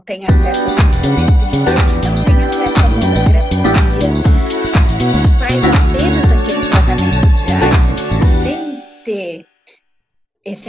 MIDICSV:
0, 0, Header, 1, 7, 480
1, 0, Start_track
1, 0, Tempo, 495868
1, 280, Time_signature, 4, 2, 24, 8
1, 10130, End_track
2, 0, Start_track
2, 0, Title_t, "Analog polysynth"
2, 0, Program_c, 0, 90
2, 6279, Note_on_c, 0, 74, 93
2, 6433, Note_off_c, 0, 74, 0
2, 10130, End_track
3, 0, Start_track
3, 0, Title_t, "String section"
3, 0, Program_c, 1, 48
3, 283, Note_on_c, 1, 62, 83
3, 283, Note_on_c, 1, 78, 91
3, 284, Note_on_c, 1, 55, 74
3, 1945, Note_off_c, 1, 55, 0
3, 1945, Note_off_c, 1, 78, 0
3, 1962, Note_on_c, 1, 71, 76
3, 1964, Note_on_c, 1, 79, 92
3, 3845, Note_off_c, 1, 62, 0
3, 3862, Note_off_c, 1, 71, 0
3, 3863, Note_off_c, 1, 79, 0
3, 3880, Note_on_c, 1, 78, 93
3, 3881, Note_on_c, 1, 64, 83
3, 3881, Note_on_c, 1, 73, 80
3, 6018, Note_off_c, 1, 78, 0
3, 6019, Note_off_c, 1, 64, 0
3, 6034, Note_on_c, 1, 50, 85
3, 6039, Note_on_c, 1, 81, 96
3, 7922, Note_off_c, 1, 73, 0
3, 7938, Note_off_c, 1, 50, 0
3, 7940, Note_off_c, 1, 81, 0
3, 7960, Note_on_c, 1, 62, 73
3, 7962, Note_on_c, 1, 67, 70
3, 7962, Note_on_c, 1, 78, 80
3, 8183, Note_off_c, 1, 62, 0
3, 8184, Note_off_c, 1, 67, 0
3, 8184, Note_off_c, 1, 78, 0
3, 10130, End_track
4, 0, Start_track
4, 0, Title_t, "Grand piano"
4, 0, Program_c, 2, 0
4, 272, Note_on_c, 2, 59, 88
4, 276, Note_on_c, 2, 62, 80
4, 281, Note_on_c, 2, 66, 78
4, 287, Note_on_c, 2, 67, 96
4, 1577, Note_off_c, 2, 59, 0
4, 1579, Note_off_c, 2, 62, 0
4, 1581, Note_off_c, 2, 66, 0
4, 1585, Note_off_c, 2, 67, 0
4, 1610, Note_on_c, 2, 59, 93
4, 1612, Note_on_c, 2, 62, 88
4, 1615, Note_on_c, 2, 66, 86
4, 1617, Note_on_c, 2, 67, 107
4, 1945, Note_off_c, 2, 59, 0
4, 1947, Note_off_c, 2, 62, 0
4, 1948, Note_off_c, 2, 66, 0
4, 1949, Note_off_c, 2, 67, 0
4, 2190, Note_on_c, 2, 59, 90
4, 2197, Note_on_c, 2, 62, 80
4, 2203, Note_on_c, 2, 64, 78
4, 2207, Note_on_c, 2, 67, 98
4, 3496, Note_off_c, 2, 59, 0
4, 3499, Note_off_c, 2, 62, 0
4, 3503, Note_off_c, 2, 64, 0
4, 3504, Note_off_c, 2, 67, 0
4, 3524, Note_on_c, 2, 59, 100
4, 3528, Note_on_c, 2, 62, 90
4, 3529, Note_on_c, 2, 64, 86
4, 3533, Note_on_c, 2, 67, 107
4, 3863, Note_off_c, 2, 59, 0
4, 3865, Note_off_c, 2, 62, 0
4, 3865, Note_off_c, 2, 64, 0
4, 3867, Note_off_c, 2, 67, 0
4, 4106, Note_on_c, 2, 57, 86
4, 4113, Note_on_c, 2, 61, 79
4, 4117, Note_on_c, 2, 64, 80
4, 4123, Note_on_c, 2, 66, 99
4, 5414, Note_off_c, 2, 57, 0
4, 5417, Note_off_c, 2, 61, 0
4, 5420, Note_off_c, 2, 64, 0
4, 5422, Note_off_c, 2, 66, 0
4, 5443, Note_on_c, 2, 57, 97
4, 5449, Note_on_c, 2, 61, 91
4, 5453, Note_on_c, 2, 64, 94
4, 5459, Note_on_c, 2, 66, 105
4, 6009, Note_off_c, 2, 57, 0
4, 6012, Note_off_c, 2, 61, 0
4, 6014, Note_off_c, 2, 64, 0
4, 6017, Note_off_c, 2, 66, 0
4, 6030, Note_on_c, 2, 57, 89
4, 6034, Note_on_c, 2, 61, 77
4, 6040, Note_on_c, 2, 62, 81
4, 6045, Note_on_c, 2, 66, 96
4, 7336, Note_off_c, 2, 57, 0
4, 7338, Note_off_c, 2, 61, 0
4, 7341, Note_off_c, 2, 62, 0
4, 7343, Note_off_c, 2, 66, 0
4, 7364, Note_on_c, 2, 57, 98
4, 7368, Note_on_c, 2, 61, 91
4, 7374, Note_on_c, 2, 62, 91
4, 7378, Note_on_c, 2, 66, 107
4, 7930, Note_off_c, 2, 57, 0
4, 7932, Note_off_c, 2, 61, 0
4, 7934, Note_off_c, 2, 62, 0
4, 7937, Note_off_c, 2, 66, 0
4, 7946, Note_on_c, 2, 55, 90
4, 7953, Note_on_c, 2, 59, 81
4, 7961, Note_on_c, 2, 62, 82
4, 7970, Note_on_c, 2, 66, 97
4, 8136, Note_off_c, 2, 55, 0
4, 8140, Note_off_c, 2, 59, 0
4, 8144, Note_off_c, 2, 62, 0
4, 8149, Note_off_c, 2, 66, 0
4, 10130, End_track
5, 0, Start_track
5, 0, Title_t, "Fingered electric bass"
5, 0, Program_c, 3, 33
5, 281, Note_on_c, 3, 40, 96
5, 380, Note_off_c, 3, 40, 0
5, 760, Note_on_c, 3, 38, 85
5, 860, Note_off_c, 3, 38, 0
5, 894, Note_on_c, 3, 28, 88
5, 974, Note_off_c, 3, 28, 0
5, 1001, Note_on_c, 3, 49, 92
5, 1101, Note_off_c, 3, 49, 0
5, 1134, Note_on_c, 3, 40, 100
5, 1214, Note_off_c, 3, 40, 0
5, 1481, Note_on_c, 3, 49, 93
5, 1581, Note_off_c, 3, 49, 0
5, 1616, Note_on_c, 3, 40, 82
5, 1919, Note_off_c, 3, 40, 0
5, 1963, Note_on_c, 3, 33, 105
5, 2149, Note_off_c, 3, 33, 0
5, 2199, Note_on_c, 3, 33, 95
5, 2300, Note_off_c, 3, 33, 0
5, 2680, Note_on_c, 3, 31, 83
5, 2780, Note_off_c, 3, 31, 0
5, 2815, Note_on_c, 3, 45, 88
5, 2894, Note_off_c, 3, 45, 0
5, 2922, Note_on_c, 3, 42, 92
5, 3021, Note_off_c, 3, 42, 0
5, 3054, Note_on_c, 3, 33, 103
5, 3134, Note_off_c, 3, 33, 0
5, 3400, Note_on_c, 3, 42, 92
5, 3500, Note_off_c, 3, 42, 0
5, 3533, Note_on_c, 3, 33, 86
5, 3838, Note_off_c, 3, 33, 0
5, 3880, Note_on_c, 3, 38, 109
5, 4067, Note_off_c, 3, 38, 0
5, 4117, Note_on_c, 3, 38, 101
5, 4219, Note_off_c, 3, 38, 0
5, 4597, Note_on_c, 3, 33, 86
5, 4699, Note_off_c, 3, 33, 0
5, 4732, Note_on_c, 3, 33, 89
5, 4813, Note_off_c, 3, 33, 0
5, 4841, Note_on_c, 3, 47, 94
5, 4941, Note_off_c, 3, 47, 0
5, 4974, Note_on_c, 3, 38, 105
5, 5054, Note_off_c, 3, 38, 0
5, 5318, Note_on_c, 3, 47, 96
5, 5419, Note_off_c, 3, 47, 0
5, 5449, Note_on_c, 3, 38, 84
5, 5756, Note_off_c, 3, 38, 0
5, 5795, Note_on_c, 3, 38, 106
5, 5985, Note_off_c, 3, 38, 0
5, 6037, Note_on_c, 3, 35, 100
5, 6139, Note_off_c, 3, 35, 0
5, 6519, Note_on_c, 3, 33, 86
5, 6619, Note_off_c, 3, 33, 0
5, 6652, Note_on_c, 3, 47, 89
5, 6733, Note_off_c, 3, 47, 0
5, 6759, Note_on_c, 3, 42, 98
5, 6860, Note_off_c, 3, 42, 0
5, 6890, Note_on_c, 3, 35, 104
5, 6972, Note_off_c, 3, 35, 0
5, 7240, Note_on_c, 3, 42, 95
5, 7340, Note_off_c, 3, 42, 0
5, 7372, Note_on_c, 3, 35, 85
5, 7677, Note_off_c, 3, 35, 0
5, 7852, Note_on_c, 3, 33, 94
5, 7933, Note_off_c, 3, 33, 0
5, 7960, Note_on_c, 3, 40, 92
5, 8183, Note_off_c, 3, 40, 0
5, 10130, End_track
6, 0, Start_track
6, 0, Title_t, "Muted fingered electric bass strokes"
6, 654, Note_on_c, 9, 29, 40
6, 751, Note_off_c, 9, 29, 0
6, 2575, Note_on_c, 9, 29, 41
6, 2672, Note_off_c, 9, 29, 0
6, 4495, Note_on_c, 9, 29, 44
6, 4591, Note_off_c, 9, 29, 0
6, 6413, Note_on_c, 9, 29, 43
6, 6510, Note_off_c, 9, 29, 0
6, 7721, Note_on_c, 9, 29, 45
6, 7818, Note_off_c, 9, 29, 0
6, 10130, End_track
7, 0, Start_track
7, 0, Title_t, "Drums"
7, 281, Note_on_c, 9, 36, 119
7, 285, Note_on_c, 9, 54, 63
7, 378, Note_off_c, 9, 36, 0
7, 382, Note_off_c, 9, 54, 0
7, 419, Note_on_c, 9, 54, 35
7, 516, Note_off_c, 9, 54, 0
7, 522, Note_on_c, 9, 46, 101
7, 619, Note_off_c, 9, 46, 0
7, 659, Note_on_c, 9, 54, 71
7, 756, Note_off_c, 9, 54, 0
7, 760, Note_on_c, 9, 36, 124
7, 762, Note_on_c, 9, 39, 123
7, 765, Note_on_c, 9, 54, 60
7, 857, Note_off_c, 9, 36, 0
7, 859, Note_off_c, 9, 39, 0
7, 862, Note_off_c, 9, 54, 0
7, 896, Note_on_c, 9, 46, 59
7, 898, Note_on_c, 9, 54, 35
7, 993, Note_off_c, 9, 46, 0
7, 995, Note_off_c, 9, 54, 0
7, 1001, Note_on_c, 9, 46, 114
7, 1098, Note_off_c, 9, 46, 0
7, 1139, Note_on_c, 9, 54, 71
7, 1235, Note_off_c, 9, 54, 0
7, 1240, Note_on_c, 9, 36, 113
7, 1245, Note_on_c, 9, 54, 58
7, 1337, Note_off_c, 9, 36, 0
7, 1342, Note_off_c, 9, 54, 0
7, 1378, Note_on_c, 9, 54, 36
7, 1475, Note_off_c, 9, 54, 0
7, 1483, Note_on_c, 9, 46, 101
7, 1580, Note_off_c, 9, 46, 0
7, 1618, Note_on_c, 9, 54, 75
7, 1715, Note_off_c, 9, 54, 0
7, 1720, Note_on_c, 9, 36, 118
7, 1723, Note_on_c, 9, 39, 127
7, 1725, Note_on_c, 9, 54, 59
7, 1816, Note_off_c, 9, 36, 0
7, 1820, Note_off_c, 9, 39, 0
7, 1822, Note_off_c, 9, 54, 0
7, 1859, Note_on_c, 9, 54, 34
7, 1956, Note_off_c, 9, 54, 0
7, 1962, Note_on_c, 9, 46, 105
7, 2059, Note_off_c, 9, 46, 0
7, 2098, Note_on_c, 9, 54, 71
7, 2195, Note_off_c, 9, 54, 0
7, 2199, Note_on_c, 9, 36, 124
7, 2206, Note_on_c, 9, 54, 58
7, 2296, Note_off_c, 9, 36, 0
7, 2302, Note_off_c, 9, 54, 0
7, 2337, Note_on_c, 9, 54, 34
7, 2434, Note_off_c, 9, 54, 0
7, 2442, Note_on_c, 9, 46, 102
7, 2539, Note_off_c, 9, 46, 0
7, 2577, Note_on_c, 9, 54, 71
7, 2674, Note_off_c, 9, 54, 0
7, 2679, Note_on_c, 9, 36, 127
7, 2681, Note_on_c, 9, 39, 121
7, 2684, Note_on_c, 9, 54, 57
7, 2776, Note_off_c, 9, 36, 0
7, 2778, Note_off_c, 9, 39, 0
7, 2781, Note_off_c, 9, 54, 0
7, 2816, Note_on_c, 9, 54, 34
7, 2913, Note_off_c, 9, 54, 0
7, 2919, Note_on_c, 9, 46, 113
7, 3016, Note_off_c, 9, 46, 0
7, 3056, Note_on_c, 9, 54, 70
7, 3153, Note_off_c, 9, 54, 0
7, 3159, Note_on_c, 9, 36, 123
7, 3163, Note_on_c, 9, 54, 54
7, 3255, Note_off_c, 9, 36, 0
7, 3260, Note_off_c, 9, 54, 0
7, 3297, Note_on_c, 9, 54, 36
7, 3394, Note_off_c, 9, 54, 0
7, 3401, Note_on_c, 9, 46, 109
7, 3498, Note_off_c, 9, 46, 0
7, 3536, Note_on_c, 9, 54, 68
7, 3632, Note_off_c, 9, 54, 0
7, 3638, Note_on_c, 9, 36, 117
7, 3641, Note_on_c, 9, 39, 127
7, 3643, Note_on_c, 9, 54, 62
7, 3735, Note_off_c, 9, 36, 0
7, 3738, Note_off_c, 9, 39, 0
7, 3740, Note_off_c, 9, 54, 0
7, 3776, Note_on_c, 9, 54, 33
7, 3873, Note_off_c, 9, 54, 0
7, 3878, Note_on_c, 9, 46, 107
7, 3975, Note_off_c, 9, 46, 0
7, 4015, Note_on_c, 9, 54, 71
7, 4112, Note_off_c, 9, 54, 0
7, 4118, Note_on_c, 9, 36, 127
7, 4121, Note_on_c, 9, 54, 58
7, 4214, Note_off_c, 9, 36, 0
7, 4218, Note_off_c, 9, 54, 0
7, 4254, Note_on_c, 9, 54, 34
7, 4350, Note_off_c, 9, 54, 0
7, 4358, Note_on_c, 9, 46, 110
7, 4455, Note_off_c, 9, 46, 0
7, 4495, Note_on_c, 9, 54, 65
7, 4592, Note_off_c, 9, 54, 0
7, 4598, Note_on_c, 9, 36, 127
7, 4600, Note_on_c, 9, 39, 122
7, 4603, Note_on_c, 9, 54, 56
7, 4694, Note_off_c, 9, 36, 0
7, 4697, Note_off_c, 9, 39, 0
7, 4699, Note_off_c, 9, 54, 0
7, 4733, Note_on_c, 9, 46, 61
7, 4735, Note_on_c, 9, 54, 33
7, 4830, Note_off_c, 9, 46, 0
7, 4832, Note_off_c, 9, 54, 0
7, 4839, Note_on_c, 9, 46, 112
7, 4936, Note_off_c, 9, 46, 0
7, 4974, Note_on_c, 9, 54, 65
7, 5071, Note_off_c, 9, 54, 0
7, 5077, Note_on_c, 9, 36, 123
7, 5082, Note_on_c, 9, 54, 53
7, 5174, Note_off_c, 9, 36, 0
7, 5178, Note_off_c, 9, 54, 0
7, 5214, Note_on_c, 9, 54, 34
7, 5311, Note_off_c, 9, 54, 0
7, 5317, Note_on_c, 9, 46, 109
7, 5414, Note_off_c, 9, 46, 0
7, 5453, Note_on_c, 9, 54, 68
7, 5550, Note_off_c, 9, 54, 0
7, 5557, Note_on_c, 9, 36, 125
7, 5559, Note_on_c, 9, 39, 127
7, 5561, Note_on_c, 9, 54, 60
7, 5654, Note_off_c, 9, 36, 0
7, 5656, Note_off_c, 9, 39, 0
7, 5658, Note_off_c, 9, 54, 0
7, 5695, Note_on_c, 9, 54, 33
7, 5792, Note_off_c, 9, 54, 0
7, 5799, Note_on_c, 9, 46, 116
7, 5896, Note_off_c, 9, 46, 0
7, 5935, Note_on_c, 9, 54, 66
7, 6032, Note_off_c, 9, 54, 0
7, 6037, Note_on_c, 9, 36, 127
7, 6042, Note_on_c, 9, 54, 58
7, 6134, Note_off_c, 9, 36, 0
7, 6139, Note_off_c, 9, 54, 0
7, 6176, Note_on_c, 9, 54, 35
7, 6273, Note_off_c, 9, 54, 0
7, 6279, Note_on_c, 9, 46, 106
7, 6376, Note_off_c, 9, 46, 0
7, 6415, Note_on_c, 9, 54, 67
7, 6511, Note_off_c, 9, 54, 0
7, 6518, Note_on_c, 9, 36, 127
7, 6521, Note_on_c, 9, 39, 118
7, 6523, Note_on_c, 9, 54, 54
7, 6615, Note_off_c, 9, 36, 0
7, 6617, Note_off_c, 9, 39, 0
7, 6620, Note_off_c, 9, 54, 0
7, 6656, Note_on_c, 9, 54, 31
7, 6753, Note_off_c, 9, 54, 0
7, 6759, Note_on_c, 9, 46, 115
7, 6856, Note_off_c, 9, 46, 0
7, 6895, Note_on_c, 9, 54, 68
7, 6992, Note_off_c, 9, 54, 0
7, 6999, Note_on_c, 9, 36, 127
7, 7004, Note_on_c, 9, 54, 55
7, 7095, Note_off_c, 9, 36, 0
7, 7101, Note_off_c, 9, 54, 0
7, 7137, Note_on_c, 9, 54, 34
7, 7234, Note_off_c, 9, 54, 0
7, 7240, Note_on_c, 9, 46, 114
7, 7337, Note_off_c, 9, 46, 0
7, 7376, Note_on_c, 9, 54, 68
7, 7473, Note_off_c, 9, 54, 0
7, 7479, Note_on_c, 9, 36, 124
7, 7481, Note_on_c, 9, 39, 127
7, 7483, Note_on_c, 9, 54, 56
7, 7576, Note_off_c, 9, 36, 0
7, 7578, Note_off_c, 9, 39, 0
7, 7580, Note_off_c, 9, 54, 0
7, 7617, Note_on_c, 9, 54, 31
7, 7714, Note_off_c, 9, 54, 0
7, 7720, Note_on_c, 9, 46, 114
7, 7816, Note_off_c, 9, 46, 0
7, 7856, Note_on_c, 9, 54, 66
7, 7953, Note_off_c, 9, 54, 0
7, 7960, Note_on_c, 9, 36, 112
7, 7961, Note_on_c, 9, 49, 92
7, 8056, Note_off_c, 9, 36, 0
7, 8058, Note_off_c, 9, 49, 0
7, 10130, End_track
0, 0, End_of_file